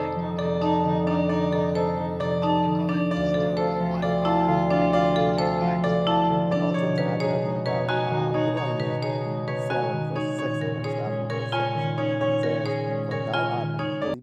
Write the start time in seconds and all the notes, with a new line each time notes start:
Already playing: F2 C3 A4 C5
0.15 F3 D#4
0.38 C3 D#4 A4 D5
0.61 D#4 A5
0.83 D3 D#4
1.07 D4 D#4 D5
1.29 D#4 D5
1.52 C3 D#4 A4
1.75 D#4 A4 C5
1.97 F3 D#4
2.20 C3 D#4 A4 D5
2.42 D#4 A5
2.65 D3 D#4
2.89 D4 D5
3.11 D2 F4 D5
3.34 C3 F4 A4
3.57 F4 A4 C5
3.79 F3 F4
4.02 C3 F4 A4 D5
4.25 E4 F4 A5
4.47 D3 F4
4.70 D4 F4 D5
4.93 F4 D5
5.16 C3 F4 A4
5.38 F4 A4 C5
5.61 F3 F4
5.84 C3 F4 A4 D5
6.06 E4 F4 A5
6.29 D3 F4
6.51 D4 D5
6.74 B2 D#4 C#5
6.97 C#3 D#4 B4
7.20 D#4 G#4 C#5
7.43 G#3 D#4
7.65 C#3 D#4 B4 C#5
7.88 D#4 F#4 G#5
8.11 D#3 D#4
8.33 D#4 C#5
8.57 D#4 C#5
8.79 C#3 D#4 B4
9.02 D#4 G#4 C#5
9.25 G#3 D#4
9.47 C#3 D#4 B4 C#5
9.70 D#4 F#4 G#5
9.93 D#3 D#4
10.15 D#4 C#5
10.38 A#2 C#4 C#5
10.61 C#3 C#4 A#4
10.84 C#4 G#4 C#5
11.06 G#3 C#4
11.29 C#3 C#4 A#4 C#5
11.52 C#4 F4 G#5
11.75 D#3 C#4
11.97 C#4 D#4 C#5
12.21 C#4 C#5
12.43 C#3 C#4 A#4
12.66 C#4 G#4 C#5
12.88 G#3 C#4
13.11 C#3 C#4 A#4 C#5
13.34 C#4 F4 G#5
13.56 D#3 C#4
13.79 D#4 C#5
14.01 F2 A3 D#4 D5